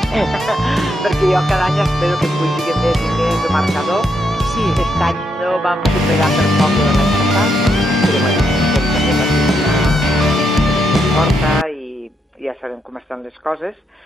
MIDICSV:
0, 0, Header, 1, 8, 480
1, 0, Start_track
1, 0, Key_signature, -2, "minor"
1, 0, Tempo, 726392
1, 20, Time_signature, 4, 2, 24, 8
1, 7674, End_track
2, 0, Start_track
2, 0, Title_t, "Lead electric guitar"
2, 0, Program_c, 0, 29
2, 22, Note_on_c, 0, 69, 87
2, 269, Note_off_c, 0, 69, 0
2, 270, Note_on_c, 0, 72, 98
2, 633, Note_off_c, 0, 72, 0
2, 633, Note_on_c, 0, 70, 98
2, 740, Note_off_c, 0, 70, 0
2, 743, Note_on_c, 0, 74, 92
2, 1223, Note_off_c, 0, 74, 0
2, 1231, Note_on_c, 0, 74, 91
2, 1453, Note_off_c, 0, 74, 0
2, 1470, Note_on_c, 0, 72, 95
2, 1693, Note_off_c, 0, 72, 0
2, 1710, Note_on_c, 0, 74, 82
2, 1951, Note_off_c, 0, 74, 0
2, 1954, Note_on_c, 0, 73, 87
2, 3369, Note_off_c, 0, 73, 0
2, 4117, Note_on_c, 0, 74, 92
2, 4831, Note_on_c, 0, 77, 102
2, 4856, Note_off_c, 0, 74, 0
2, 5055, Note_off_c, 0, 77, 0
2, 5066, Note_on_c, 0, 79, 115
2, 5522, Note_off_c, 0, 79, 0
2, 5541, Note_on_c, 0, 78, 103
2, 6015, Note_off_c, 0, 78, 0
2, 6023, Note_on_c, 0, 78, 108
2, 6743, Note_on_c, 0, 74, 80
2, 6765, Note_off_c, 0, 78, 0
2, 7435, Note_off_c, 0, 74, 0
2, 7674, End_track
3, 0, Start_track
3, 0, Title_t, "Clean electric guitar"
3, 0, Program_c, 1, 27
3, 20, Note_on_c, 1, 50, 64
3, 264, Note_on_c, 1, 57, 60
3, 498, Note_off_c, 1, 50, 0
3, 506, Note_on_c, 1, 50, 64
3, 738, Note_off_c, 1, 57, 0
3, 746, Note_on_c, 1, 57, 62
3, 995, Note_on_c, 1, 62, 63
3, 1225, Note_off_c, 1, 57, 0
3, 1233, Note_on_c, 1, 57, 64
3, 1463, Note_off_c, 1, 62, 0
3, 1471, Note_on_c, 1, 62, 61
3, 1709, Note_off_c, 1, 50, 0
3, 1717, Note_on_c, 1, 50, 64
3, 1951, Note_off_c, 1, 62, 0
3, 1952, Note_off_c, 1, 57, 0
3, 1953, Note_off_c, 1, 50, 0
3, 1957, Note_on_c, 1, 45, 60
3, 2195, Note_on_c, 1, 52, 60
3, 2424, Note_off_c, 1, 52, 0
3, 2432, Note_on_c, 1, 52, 66
3, 2678, Note_on_c, 1, 57, 64
3, 2917, Note_on_c, 1, 61, 65
3, 3146, Note_off_c, 1, 57, 0
3, 3154, Note_on_c, 1, 57, 60
3, 3157, Note_off_c, 1, 45, 0
3, 3392, Note_off_c, 1, 61, 0
3, 3400, Note_on_c, 1, 61, 68
3, 3631, Note_off_c, 1, 52, 0
3, 3639, Note_on_c, 1, 52, 59
3, 3874, Note_off_c, 1, 57, 0
3, 3876, Note_off_c, 1, 52, 0
3, 3877, Note_off_c, 1, 61, 0
3, 7674, End_track
4, 0, Start_track
4, 0, Title_t, "Distorted electric guitar"
4, 0, Program_c, 2, 30
4, 3866, Note_on_c, 2, 43, 82
4, 3873, Note_on_c, 2, 50, 90
4, 3878, Note_on_c, 2, 55, 94
4, 3883, Note_on_c, 2, 58, 102
4, 3889, Note_on_c, 2, 62, 96
4, 4097, Note_off_c, 2, 50, 0
4, 4105, Note_on_c, 2, 50, 80
4, 4106, Note_off_c, 2, 55, 0
4, 4113, Note_off_c, 2, 58, 0
4, 4114, Note_on_c, 2, 55, 87
4, 4121, Note_on_c, 2, 58, 91
4, 4124, Note_off_c, 2, 62, 0
4, 4127, Note_on_c, 2, 62, 92
4, 4343, Note_off_c, 2, 43, 0
4, 4347, Note_off_c, 2, 50, 0
4, 4351, Note_on_c, 2, 43, 87
4, 4353, Note_off_c, 2, 55, 0
4, 4355, Note_on_c, 2, 50, 95
4, 4358, Note_off_c, 2, 58, 0
4, 4361, Note_on_c, 2, 55, 102
4, 4366, Note_on_c, 2, 58, 101
4, 4369, Note_off_c, 2, 62, 0
4, 4371, Note_on_c, 2, 62, 97
4, 4464, Note_off_c, 2, 62, 0
4, 4467, Note_on_c, 2, 62, 83
4, 4470, Note_off_c, 2, 58, 0
4, 4478, Note_on_c, 2, 58, 73
4, 4479, Note_off_c, 2, 55, 0
4, 4487, Note_on_c, 2, 55, 62
4, 4593, Note_off_c, 2, 50, 0
4, 4596, Note_off_c, 2, 55, 0
4, 4598, Note_off_c, 2, 58, 0
4, 4604, Note_off_c, 2, 62, 0
4, 4712, Note_off_c, 2, 43, 0
4, 4717, Note_on_c, 2, 62, 68
4, 4726, Note_on_c, 2, 58, 63
4, 4735, Note_on_c, 2, 55, 59
4, 4949, Note_off_c, 2, 62, 0
4, 4952, Note_on_c, 2, 62, 74
4, 4955, Note_off_c, 2, 58, 0
4, 4962, Note_off_c, 2, 55, 0
4, 4963, Note_on_c, 2, 58, 68
4, 4970, Note_on_c, 2, 55, 61
4, 5181, Note_off_c, 2, 62, 0
4, 5184, Note_on_c, 2, 62, 69
4, 5188, Note_off_c, 2, 58, 0
4, 5196, Note_on_c, 2, 58, 76
4, 5200, Note_off_c, 2, 55, 0
4, 5208, Note_on_c, 2, 55, 69
4, 5308, Note_on_c, 2, 43, 102
4, 5312, Note_off_c, 2, 55, 0
4, 5316, Note_on_c, 2, 50, 107
4, 5319, Note_off_c, 2, 58, 0
4, 5320, Note_on_c, 2, 55, 99
4, 5327, Note_on_c, 2, 58, 104
4, 5329, Note_off_c, 2, 62, 0
4, 5331, Note_on_c, 2, 62, 114
4, 5431, Note_off_c, 2, 62, 0
4, 5432, Note_off_c, 2, 58, 0
4, 5433, Note_on_c, 2, 62, 74
4, 5440, Note_on_c, 2, 58, 61
4, 5443, Note_off_c, 2, 55, 0
4, 5451, Note_on_c, 2, 55, 54
4, 5542, Note_off_c, 2, 50, 0
4, 5547, Note_off_c, 2, 55, 0
4, 5550, Note_on_c, 2, 50, 73
4, 5554, Note_off_c, 2, 58, 0
4, 5555, Note_on_c, 2, 55, 78
4, 5562, Note_on_c, 2, 58, 75
4, 5565, Note_off_c, 2, 62, 0
4, 5568, Note_on_c, 2, 62, 87
4, 5669, Note_off_c, 2, 43, 0
4, 5671, Note_off_c, 2, 62, 0
4, 5673, Note_on_c, 2, 62, 76
4, 5676, Note_off_c, 2, 58, 0
4, 5684, Note_off_c, 2, 55, 0
4, 5684, Note_on_c, 2, 58, 80
4, 5692, Note_on_c, 2, 55, 61
4, 5775, Note_off_c, 2, 50, 0
4, 5783, Note_off_c, 2, 58, 0
4, 5787, Note_off_c, 2, 55, 0
4, 5792, Note_on_c, 2, 50, 89
4, 5799, Note_on_c, 2, 54, 93
4, 5805, Note_on_c, 2, 57, 92
4, 5810, Note_off_c, 2, 62, 0
4, 5812, Note_on_c, 2, 62, 94
4, 6023, Note_off_c, 2, 50, 0
4, 6030, Note_off_c, 2, 54, 0
4, 6031, Note_on_c, 2, 50, 81
4, 6033, Note_off_c, 2, 57, 0
4, 6038, Note_on_c, 2, 54, 82
4, 6041, Note_on_c, 2, 57, 85
4, 6046, Note_off_c, 2, 62, 0
4, 6048, Note_on_c, 2, 62, 88
4, 6262, Note_off_c, 2, 50, 0
4, 6269, Note_on_c, 2, 50, 101
4, 6271, Note_off_c, 2, 54, 0
4, 6277, Note_off_c, 2, 57, 0
4, 6279, Note_on_c, 2, 54, 103
4, 6285, Note_on_c, 2, 57, 103
4, 6287, Note_off_c, 2, 62, 0
4, 6289, Note_on_c, 2, 62, 107
4, 6384, Note_off_c, 2, 62, 0
4, 6387, Note_on_c, 2, 62, 83
4, 6389, Note_off_c, 2, 57, 0
4, 6397, Note_on_c, 2, 57, 81
4, 6398, Note_off_c, 2, 54, 0
4, 6406, Note_on_c, 2, 54, 58
4, 6505, Note_off_c, 2, 50, 0
4, 6505, Note_off_c, 2, 54, 0
4, 6511, Note_off_c, 2, 57, 0
4, 6514, Note_off_c, 2, 62, 0
4, 6621, Note_on_c, 2, 62, 77
4, 6632, Note_on_c, 2, 57, 58
4, 6640, Note_on_c, 2, 54, 56
4, 6859, Note_off_c, 2, 62, 0
4, 6862, Note_on_c, 2, 62, 76
4, 6866, Note_off_c, 2, 57, 0
4, 6872, Note_off_c, 2, 54, 0
4, 6874, Note_on_c, 2, 57, 75
4, 6880, Note_on_c, 2, 54, 61
4, 7103, Note_off_c, 2, 62, 0
4, 7106, Note_on_c, 2, 62, 75
4, 7109, Note_off_c, 2, 57, 0
4, 7117, Note_on_c, 2, 57, 67
4, 7119, Note_off_c, 2, 54, 0
4, 7127, Note_on_c, 2, 54, 68
4, 7219, Note_on_c, 2, 50, 105
4, 7222, Note_off_c, 2, 54, 0
4, 7227, Note_off_c, 2, 57, 0
4, 7230, Note_on_c, 2, 54, 113
4, 7235, Note_on_c, 2, 57, 108
4, 7239, Note_off_c, 2, 62, 0
4, 7242, Note_on_c, 2, 62, 107
4, 7341, Note_off_c, 2, 62, 0
4, 7344, Note_on_c, 2, 62, 71
4, 7346, Note_off_c, 2, 57, 0
4, 7354, Note_on_c, 2, 57, 67
4, 7359, Note_off_c, 2, 54, 0
4, 7367, Note_on_c, 2, 54, 64
4, 7456, Note_off_c, 2, 50, 0
4, 7462, Note_off_c, 2, 54, 0
4, 7464, Note_on_c, 2, 50, 75
4, 7470, Note_off_c, 2, 57, 0
4, 7470, Note_on_c, 2, 54, 83
4, 7478, Note_on_c, 2, 57, 75
4, 7479, Note_off_c, 2, 62, 0
4, 7482, Note_on_c, 2, 62, 83
4, 7582, Note_off_c, 2, 62, 0
4, 7584, Note_on_c, 2, 62, 70
4, 7585, Note_off_c, 2, 57, 0
4, 7593, Note_on_c, 2, 57, 75
4, 7595, Note_off_c, 2, 54, 0
4, 7603, Note_on_c, 2, 54, 63
4, 7674, Note_off_c, 2, 50, 0
4, 7674, Note_off_c, 2, 54, 0
4, 7674, Note_off_c, 2, 57, 0
4, 7674, Note_off_c, 2, 62, 0
4, 7674, End_track
5, 0, Start_track
5, 0, Title_t, "Distorted electric guitar"
5, 0, Program_c, 3, 30
5, 5061, Note_on_c, 3, 50, 87
5, 5069, Note_on_c, 3, 55, 74
5, 5074, Note_on_c, 3, 58, 86
5, 5080, Note_on_c, 3, 62, 84
5, 5295, Note_off_c, 3, 50, 0
5, 5300, Note_off_c, 3, 55, 0
5, 5303, Note_off_c, 3, 58, 0
5, 5314, Note_off_c, 3, 62, 0
5, 6979, Note_on_c, 3, 50, 77
5, 6985, Note_on_c, 3, 54, 86
5, 6989, Note_on_c, 3, 57, 82
5, 6996, Note_on_c, 3, 62, 88
5, 7207, Note_off_c, 3, 50, 0
5, 7213, Note_off_c, 3, 54, 0
5, 7219, Note_off_c, 3, 57, 0
5, 7229, Note_off_c, 3, 62, 0
5, 7674, End_track
6, 0, Start_track
6, 0, Title_t, "Fingered electric bass"
6, 0, Program_c, 4, 33
6, 20, Note_on_c, 4, 38, 92
6, 205, Note_off_c, 4, 38, 0
6, 383, Note_on_c, 4, 33, 77
6, 567, Note_off_c, 4, 33, 0
6, 744, Note_on_c, 4, 50, 76
6, 1021, Note_off_c, 4, 50, 0
6, 1109, Note_on_c, 4, 50, 78
6, 1385, Note_off_c, 4, 50, 0
6, 1462, Note_on_c, 4, 50, 81
6, 1648, Note_off_c, 4, 50, 0
6, 1820, Note_on_c, 4, 34, 81
6, 1916, Note_off_c, 4, 34, 0
6, 1946, Note_on_c, 4, 33, 95
6, 2224, Note_off_c, 4, 33, 0
6, 2305, Note_on_c, 4, 42, 76
6, 2492, Note_off_c, 4, 42, 0
6, 2668, Note_on_c, 4, 33, 85
6, 2854, Note_off_c, 4, 33, 0
6, 3031, Note_on_c, 4, 33, 78
6, 3124, Note_off_c, 4, 33, 0
6, 3270, Note_on_c, 4, 40, 71
6, 3363, Note_off_c, 4, 40, 0
6, 3866, Note_on_c, 4, 43, 101
6, 4145, Note_off_c, 4, 43, 0
6, 4229, Note_on_c, 4, 43, 84
6, 4414, Note_off_c, 4, 43, 0
6, 4467, Note_on_c, 4, 38, 86
6, 4653, Note_off_c, 4, 38, 0
6, 4707, Note_on_c, 4, 43, 84
6, 4893, Note_off_c, 4, 43, 0
6, 5067, Note_on_c, 4, 43, 103
6, 5161, Note_off_c, 4, 43, 0
6, 5306, Note_on_c, 4, 43, 92
6, 5492, Note_off_c, 4, 43, 0
6, 5548, Note_on_c, 4, 39, 107
6, 5733, Note_off_c, 4, 39, 0
6, 5787, Note_on_c, 4, 38, 95
6, 6064, Note_off_c, 4, 38, 0
6, 6141, Note_on_c, 4, 38, 88
6, 6328, Note_off_c, 4, 38, 0
6, 6382, Note_on_c, 4, 33, 83
6, 6568, Note_off_c, 4, 33, 0
6, 6625, Note_on_c, 4, 38, 79
6, 6809, Note_off_c, 4, 38, 0
6, 6985, Note_on_c, 4, 38, 101
6, 7077, Note_off_c, 4, 38, 0
6, 7225, Note_on_c, 4, 38, 97
6, 7408, Note_off_c, 4, 38, 0
6, 7466, Note_on_c, 4, 36, 112
6, 7649, Note_off_c, 4, 36, 0
6, 7674, End_track
7, 0, Start_track
7, 0, Title_t, "Muted distorted electric guitar strokes"
7, 4601, Note_on_c, 9, 29, 47
7, 4667, Note_off_c, 9, 29, 0
7, 6513, Note_on_c, 9, 29, 43
7, 6579, Note_off_c, 9, 29, 0
7, 7674, End_track
8, 0, Start_track
8, 0, Title_t, "Drums"
8, 19, Note_on_c, 9, 42, 75
8, 21, Note_on_c, 9, 36, 109
8, 85, Note_off_c, 9, 42, 0
8, 87, Note_off_c, 9, 36, 0
8, 264, Note_on_c, 9, 42, 60
8, 330, Note_off_c, 9, 42, 0
8, 505, Note_on_c, 9, 42, 67
8, 513, Note_on_c, 9, 38, 95
8, 571, Note_off_c, 9, 42, 0
8, 579, Note_off_c, 9, 38, 0
8, 744, Note_on_c, 9, 36, 82
8, 747, Note_on_c, 9, 42, 61
8, 810, Note_off_c, 9, 36, 0
8, 813, Note_off_c, 9, 42, 0
8, 984, Note_on_c, 9, 42, 74
8, 985, Note_on_c, 9, 36, 73
8, 1051, Note_off_c, 9, 36, 0
8, 1051, Note_off_c, 9, 42, 0
8, 1226, Note_on_c, 9, 36, 81
8, 1227, Note_on_c, 9, 42, 59
8, 1292, Note_off_c, 9, 36, 0
8, 1293, Note_off_c, 9, 42, 0
8, 1468, Note_on_c, 9, 42, 75
8, 1476, Note_on_c, 9, 38, 84
8, 1534, Note_off_c, 9, 42, 0
8, 1542, Note_off_c, 9, 38, 0
8, 1709, Note_on_c, 9, 42, 67
8, 1775, Note_off_c, 9, 42, 0
8, 1947, Note_on_c, 9, 36, 98
8, 1948, Note_on_c, 9, 42, 90
8, 2014, Note_off_c, 9, 36, 0
8, 2014, Note_off_c, 9, 42, 0
8, 2186, Note_on_c, 9, 42, 62
8, 2252, Note_off_c, 9, 42, 0
8, 2428, Note_on_c, 9, 42, 76
8, 2436, Note_on_c, 9, 38, 96
8, 2495, Note_off_c, 9, 42, 0
8, 2502, Note_off_c, 9, 38, 0
8, 2668, Note_on_c, 9, 42, 66
8, 2669, Note_on_c, 9, 36, 80
8, 2734, Note_off_c, 9, 42, 0
8, 2735, Note_off_c, 9, 36, 0
8, 2908, Note_on_c, 9, 42, 69
8, 2910, Note_on_c, 9, 36, 70
8, 2974, Note_off_c, 9, 42, 0
8, 2976, Note_off_c, 9, 36, 0
8, 3147, Note_on_c, 9, 42, 56
8, 3149, Note_on_c, 9, 36, 83
8, 3213, Note_off_c, 9, 42, 0
8, 3215, Note_off_c, 9, 36, 0
8, 3868, Note_on_c, 9, 46, 85
8, 3869, Note_on_c, 9, 36, 113
8, 3934, Note_off_c, 9, 46, 0
8, 3935, Note_off_c, 9, 36, 0
8, 4111, Note_on_c, 9, 46, 67
8, 4177, Note_off_c, 9, 46, 0
8, 4351, Note_on_c, 9, 46, 71
8, 4358, Note_on_c, 9, 38, 110
8, 4417, Note_off_c, 9, 46, 0
8, 4425, Note_off_c, 9, 38, 0
8, 4589, Note_on_c, 9, 46, 66
8, 4590, Note_on_c, 9, 36, 93
8, 4655, Note_off_c, 9, 46, 0
8, 4656, Note_off_c, 9, 36, 0
8, 4828, Note_on_c, 9, 46, 84
8, 4895, Note_off_c, 9, 46, 0
8, 5066, Note_on_c, 9, 46, 67
8, 5068, Note_on_c, 9, 36, 85
8, 5074, Note_on_c, 9, 38, 34
8, 5132, Note_off_c, 9, 46, 0
8, 5134, Note_off_c, 9, 36, 0
8, 5140, Note_off_c, 9, 38, 0
8, 5303, Note_on_c, 9, 46, 83
8, 5311, Note_on_c, 9, 38, 114
8, 5369, Note_off_c, 9, 46, 0
8, 5377, Note_off_c, 9, 38, 0
8, 5546, Note_on_c, 9, 46, 73
8, 5548, Note_on_c, 9, 36, 99
8, 5612, Note_off_c, 9, 46, 0
8, 5614, Note_off_c, 9, 36, 0
8, 5783, Note_on_c, 9, 46, 98
8, 5787, Note_on_c, 9, 36, 121
8, 5849, Note_off_c, 9, 46, 0
8, 5853, Note_off_c, 9, 36, 0
8, 5916, Note_on_c, 9, 38, 31
8, 5982, Note_off_c, 9, 38, 0
8, 6025, Note_on_c, 9, 46, 69
8, 6091, Note_off_c, 9, 46, 0
8, 6263, Note_on_c, 9, 46, 85
8, 6271, Note_on_c, 9, 38, 110
8, 6329, Note_off_c, 9, 46, 0
8, 6337, Note_off_c, 9, 38, 0
8, 6504, Note_on_c, 9, 46, 68
8, 6507, Note_on_c, 9, 36, 94
8, 6570, Note_off_c, 9, 46, 0
8, 6573, Note_off_c, 9, 36, 0
8, 6750, Note_on_c, 9, 46, 72
8, 6816, Note_off_c, 9, 46, 0
8, 6987, Note_on_c, 9, 46, 55
8, 6988, Note_on_c, 9, 36, 91
8, 7053, Note_off_c, 9, 46, 0
8, 7054, Note_off_c, 9, 36, 0
8, 7230, Note_on_c, 9, 46, 78
8, 7238, Note_on_c, 9, 38, 116
8, 7296, Note_off_c, 9, 46, 0
8, 7304, Note_off_c, 9, 38, 0
8, 7468, Note_on_c, 9, 36, 97
8, 7469, Note_on_c, 9, 46, 61
8, 7534, Note_off_c, 9, 36, 0
8, 7535, Note_off_c, 9, 46, 0
8, 7674, End_track
0, 0, End_of_file